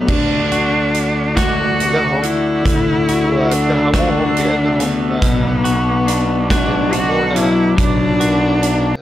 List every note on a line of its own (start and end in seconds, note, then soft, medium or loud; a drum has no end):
0.08 2.61 D2 medium
0.08 2.21 D3 medium
0.08 1.38 D4 medium
0.08 5.19 D5 medium
0.08 5.19 F#5 medium
0.08 2.64 D6 medium
0.08 kick medium
0.08 crash medium
0.52 1.36 F#4 medium
0.52 closed hi-hat soft
0.94 closed hi-hat soft
1.36 2.26 F#4 medium
1.36 3.08 F#4 medium
1.36 kick medium
1.36 snare medium
1.36 closed hi-hat medium
1.80 closed hi-hat soft
2.23 2.64 D3 medium
2.23 3.53 E4 medium
2.23 closed hi-hat soft
2.65 5.18 D2 medium
2.65 4.79 D3 medium
2.65 5.20 E6 medium
2.65 kick medium
2.65 closed hi-hat medium
3.08 3.94 F#4 medium
3.08 closed hi-hat soft
3.51 3.93 D4 medium
3.51 closed hi-hat medium
3.93 4.82 D4 medium
3.93 5.64 F#4 medium
3.93 kick medium
3.93 snare medium
3.93 closed hi-hat medium
4.37 closed hi-hat soft
4.80 5.22 D3 medium
4.80 6.52 B3 medium
4.80 closed hi-hat medium
5.22 7.74 B1 medium
5.22 7.35 B2 medium
5.22 8.96 B4 medium
5.22 8.96 A5 medium
5.22 8.96 D6 medium
5.22 kick medium
5.22 closed hi-hat medium
5.64 6.50 F#4 medium
5.64 closed hi-hat soft
6.07 6.92 D4 medium
6.07 closed hi-hat soft
6.50 6.95 D4 medium
6.50 8.19 F#4 medium
6.50 kick medium
6.50 snare medium
6.50 closed hi-hat medium
6.93 8.61 D4 medium
6.93 7.38 F#4 medium
6.93 closed hi-hat soft
7.35 8.96 F#3 medium
7.35 7.78 E4 medium
7.35 closed hi-hat soft
7.77 8.96 B1 medium
7.77 8.96 B2 medium
7.77 8.96 D4 medium
7.77 kick medium
7.77 closed hi-hat medium
8.20 8.96 F#4 medium
8.20 closed hi-hat medium
8.62 8.96 D4 medium
8.62 closed hi-hat medium